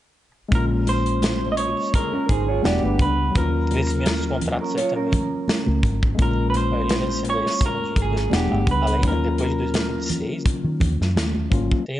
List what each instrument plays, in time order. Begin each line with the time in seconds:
0.49 fingered electric bass A#1, tine electric piano G#3 A#3, kick, closed hi-hat
0.53 tine electric piano C#4 F4, clean electric guitar A#4, muted conga
0.87 clean electric guitar C5, closed hi-hat, muted conga
1.06 closed hi-hat
1.22 snare, closed hi-hat, high conga
1.52 clean electric guitar D#5
1.57 clean electric guitar C#5, closed hi-hat
1.94 clean electric guitar C4 G#4 A#4, kick, closed hi-hat
2.12 clean electric guitar C#4 A#4
2.29 fingered electric bass G#1, clean electric guitar D#4 G#4 C5, kick, closed hi-hat
2.48 clean electric guitar F4 C#5
2.62 fingered electric bass E1, tine electric piano G3 B3 D4 F#5, clean electric guitar D5, snare, closed hi-hat, high conga
2.66 clean electric guitar F#4 G4
2.83 fingered electric bass G1, clean electric guitar D4 B4, high conga
2.99 fingered electric bass C#2, clean electric guitar B4, kick, closed hi-hat
3.31 tine electric piano F#3 A#3, muted conga
3.35 fingered electric bass D#2, tine electric piano C#4 F4, clean electric guitar A#4, kick, closed hi-hat
3.71 closed hi-hat, muted conga
3.90 closed hi-hat
4.06 snare, closed hi-hat, high conga
4.41 closed hi-hat, low conga
4.61 clean electric guitar C#4 A#4
4.77 clean electric guitar F4 C#5, closed hi-hat, muted conga
4.96 clean electric guitar C#4 A#4
5.12 kick, closed hi-hat, low conga
5.48 snare, closed hi-hat, high conga
5.66 fingered electric bass C#2, high conga
5.83 fingered electric bass G#1, kick, closed hi-hat
6.03 kick
6.15 tine electric piano G#3 A#3
6.19 fingered electric bass A#1, tine electric piano C#4 F4, clean electric guitar A#4, kick, closed hi-hat, muted conga
6.50 clean electric guitar B4
6.54 clean electric guitar C5, closed hi-hat, muted conga
6.89 snare, closed hi-hat, high conga
7.25 closed hi-hat
7.30 clean electric guitar C#5
7.47 snare
7.61 kick, closed hi-hat, muted conga
7.66 clean electric guitar A#4
7.96 fingered electric bass G#1, kick, closed hi-hat
8.02 clean electric guitar G#4
8.16 snare
8.30 fingered electric bass E1, tine electric piano G3 B3 D4 F#5, snare, closed hi-hat, high conga
8.36 clean electric guitar G4
8.50 fingered electric bass G1, high conga
8.67 fingered electric bass C#2, kick, closed hi-hat
8.71 clean electric guitar B4
8.87 closed hi-hat
8.99 tine electric piano F#3 A#3
9.03 fingered electric bass D#2, tine electric piano C#4 D#4, kick, closed hi-hat, muted conga
9.08 clean electric guitar A#4
9.13 tine electric piano F4
9.38 closed hi-hat, muted conga
9.74 snare, closed hi-hat, high conga
10.09 closed hi-hat, low conga
10.46 kick, closed hi-hat
10.64 fingered electric bass D#3
10.80 fingered electric bass D#2, kick, closed hi-hat, low conga
11.01 fingered electric bass F#2, snare
11.16 fingered electric bass D#2, snare, closed hi-hat, high conga
11.35 high conga
11.50 fingered electric bass G#1, tine electric piano F#3 A#3 C#4 F4, kick, closed hi-hat
11.71 kick